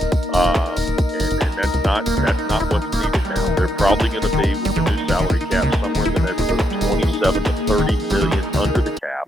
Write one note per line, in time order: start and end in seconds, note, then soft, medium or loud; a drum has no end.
0.00 0.08 D#1 medium
0.00 8.99 A#3 medium
0.00 8.99 D#4 medium
0.00 5.32 A#4 medium
0.00 8.99 A#4 medium
0.00 8.99 D#5 medium
0.00 8.99 D#6 medium
0.00 closed hi-hat medium
0.00 tambourine soft
0.12 kick loud
0.12 closed hi-hat loud
0.12 tambourine medium
0.23 closed hi-hat medium
0.23 tambourine soft
0.34 0.40 D#1 medium
0.34 open hi-hat loud
0.34 tambourine loud
0.44 0.51 D#1 medium
0.44 closed hi-hat medium
0.44 tambourine soft
0.55 kick loud
0.55 clap loud
0.55 closed hi-hat medium
0.55 tambourine medium
0.66 closed hi-hat medium
0.66 tambourine soft
0.76 0.83 D#1 medium
0.76 open hi-hat loud
0.76 tambourine medium
0.88 0.94 D#1 medium
0.88 closed hi-hat medium
0.88 tambourine soft
0.98 kick loud
0.98 closed hi-hat medium
0.98 tambourine medium
1.09 open hi-hat medium
1.09 tambourine soft
1.20 1.26 G1 loud
1.20 open hi-hat loud
1.20 tambourine medium
1.31 1.37 G1 medium
1.31 closed hi-hat medium
1.31 tambourine soft
1.41 kick loud
1.41 clap loud
1.41 closed hi-hat medium
1.41 tambourine medium
1.52 closed hi-hat soft
1.52 tambourine soft
1.63 1.70 C#2 medium
1.63 open hi-hat loud
1.63 tambourine medium
1.74 1.80 C#2 medium
1.74 closed hi-hat medium
1.74 tambourine soft
1.84 1.91 D#3 medium
1.84 kick loud
1.84 closed hi-hat medium
1.84 tambourine medium
1.95 1.99 D#4 medium
1.95 closed hi-hat medium
1.95 tambourine soft
2.06 2.13 D#1 medium
2.06 2.15 A#3 medium
2.06 open hi-hat loud
2.06 tambourine loud
2.17 2.23 C#2 medium
2.17 2.26 C#3 medium
2.17 closed hi-hat medium
2.17 tambourine soft
2.28 kick loud
2.28 clap loud
2.28 closed hi-hat medium
2.28 tambourine medium
2.39 2.47 D#4 medium
2.39 closed hi-hat medium
2.39 tambourine soft
2.49 2.56 D#1 medium
2.49 2.58 D#3 medium
2.49 open hi-hat loud
2.49 tambourine medium
2.59 2.67 D#1 medium
2.59 2.64 E4 loud
2.59 closed hi-hat soft
2.59 tambourine soft
2.71 2.80 E3 loud
2.71 kick loud
2.71 closed hi-hat medium
2.71 tambourine medium
2.82 2.85 D#4 medium
2.82 closed hi-hat soft
2.82 tambourine soft
2.92 2.99 D#1 medium
2.92 3.01 A#3 medium
2.92 open hi-hat loud
2.92 tambourine medium
3.03 3.10 D#1 medium
3.03 3.07 D#4 loud
3.03 closed hi-hat medium
3.03 tambourine soft
3.14 kick loud
3.14 clap loud
3.14 closed hi-hat medium
3.14 tambourine medium
3.25 3.48 G3 medium
3.25 closed hi-hat medium
3.25 tambourine soft
3.36 3.42 D#1 medium
3.36 open hi-hat loud
3.36 tambourine loud
3.46 3.53 D#1 medium
3.46 3.55 D#3 loud
3.46 closed hi-hat medium
3.46 tambourine soft
3.57 3.66 E3 medium
3.57 kick loud
3.57 closed hi-hat medium
3.57 tambourine medium
3.68 3.72 D#4 medium
3.68 closed hi-hat medium
3.68 tambourine soft
3.78 3.85 D#1 loud
3.78 3.82 D#3 loud
3.78 open hi-hat loud
3.78 tambourine loud
3.90 3.96 D#1 medium
3.90 3.93 D#4 loud
3.90 closed hi-hat soft
3.90 tambourine soft
4.00 kick loud
4.00 clap loud
4.00 closed hi-hat medium
4.00 tambourine medium
4.10 closed hi-hat medium
4.10 tambourine soft
4.22 4.29 D#1 medium
4.22 4.26 D#3 medium
4.22 open hi-hat loud
4.22 tambourine loud
4.33 4.39 D#1 medium
4.33 4.42 D#3 loud
4.33 closed hi-hat soft
4.33 tambourine soft
4.43 kick loud
4.43 closed hi-hat medium
4.43 tambourine medium
4.54 open hi-hat medium
4.54 tambourine soft
4.65 4.72 G1 loud
4.65 4.71 G3 loud
4.65 open hi-hat loud
4.65 tambourine medium
4.75 4.82 G1 medium
4.75 4.88 E3 loud
4.75 closed hi-hat soft
4.75 tambourine soft
4.87 4.90 D#3 medium
4.87 kick loud
4.87 clap loud
4.87 closed hi-hat medium
4.87 tambourine medium
4.98 5.03 D#4 medium
4.98 closed hi-hat soft
4.98 tambourine soft
5.08 5.15 D#1 medium
5.08 5.12 D#3 loud
5.08 open hi-hat loud
5.08 tambourine medium
5.19 5.26 D#1 medium
5.19 5.25 D#3 medium
5.19 closed hi-hat soft
5.19 tambourine soft
5.30 5.36 D#3 medium
5.30 8.99 G#4 medium
5.30 kick loud
5.30 closed hi-hat medium
5.30 tambourine medium
5.41 5.44 D#4 medium
5.41 closed hi-hat medium
5.41 tambourine soft
5.51 5.58 D#1 medium
5.51 5.60 A#3 medium
5.51 open hi-hat loud
5.51 tambourine medium
5.62 5.69 C#2 medium
5.62 5.71 C#3 medium
5.62 closed hi-hat soft
5.62 tambourine soft
5.73 kick loud
5.73 clap loud
5.73 closed hi-hat medium
5.73 tambourine medium
5.84 5.93 D#4 medium
5.84 closed hi-hat medium
5.84 tambourine soft
5.95 6.01 D#1 medium
5.95 6.03 D#3 medium
5.95 open hi-hat loud
5.95 tambourine medium
6.05 6.12 D#1 medium
6.05 6.09 E4 loud
6.05 closed hi-hat medium
6.05 tambourine soft
6.16 6.25 E3 loud
6.16 kick loud
6.16 closed hi-hat medium
6.16 tambourine medium
6.27 6.31 D#4 medium
6.27 closed hi-hat medium
6.27 tambourine soft
6.38 6.44 D#1 medium
6.38 6.41 C#3 medium
6.38 open hi-hat loud
6.38 tambourine medium
6.49 6.55 D#1 medium
6.49 6.52 D#4 loud
6.49 closed hi-hat soft
6.49 tambourine soft
6.59 kick loud
6.59 clap loud
6.59 closed hi-hat medium
6.59 tambourine medium
6.70 6.93 G3 medium
6.70 closed hi-hat soft
6.70 tambourine soft
6.81 6.88 D#1 medium
6.81 open hi-hat loud
6.81 tambourine loud
6.92 6.98 D#1 medium
6.92 7.01 D#3 loud
6.92 closed hi-hat medium
6.92 tambourine soft
7.03 7.11 E3 loud
7.03 kick loud
7.03 closed hi-hat loud
7.03 tambourine medium
7.13 7.17 D#4 medium
7.13 closed hi-hat medium
7.13 tambourine soft
7.24 7.31 D#1 medium
7.24 7.28 D#3 loud
7.24 open hi-hat loud
7.24 tambourine medium
7.35 7.41 D#1 medium
7.35 7.39 D#4 loud
7.35 closed hi-hat medium
7.35 tambourine soft
7.45 kick loud
7.45 clap loud
7.45 closed hi-hat medium
7.45 tambourine medium
7.57 closed hi-hat medium
7.57 tambourine soft
7.67 7.74 D#1 medium
7.67 7.71 D#3 medium
7.67 open hi-hat loud
7.67 tambourine medium
7.78 7.85 D#1 medium
7.78 7.87 D#3 loud
7.78 closed hi-hat medium
7.78 tambourine soft
7.89 kick loud
7.89 closed hi-hat medium
7.89 tambourine soft
8.00 open hi-hat medium
8.00 tambourine soft
8.10 8.17 G1 medium
8.10 8.16 G3 loud
8.10 open hi-hat loud
8.10 tambourine medium
8.21 8.28 G1 medium
8.21 8.34 E3 loud
8.21 closed hi-hat medium
8.21 tambourine soft
8.32 8.36 D#3 medium
8.32 kick loud
8.32 clap loud
8.32 closed hi-hat medium
8.32 tambourine medium
8.43 8.49 D#4 medium
8.43 closed hi-hat medium
8.43 tambourine soft
8.53 8.60 C#2 loud
8.53 8.57 D#3 loud
8.53 open hi-hat loud
8.53 tambourine loud
8.64 8.71 C#2 medium
8.64 8.70 D#3 medium
8.64 closed hi-hat medium
8.64 tambourine soft
8.75 8.81 D#3 medium
8.75 kick loud
8.75 closed hi-hat loud
8.75 tambourine soft
8.86 8.90 D#4 medium
8.86 closed hi-hat medium
8.86 tambourine soft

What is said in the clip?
Um, and and that's not that's not what's needed now. They're probably going to be with the new salary cap somewhere in the neighborhood of 27 to 30 million under the cap.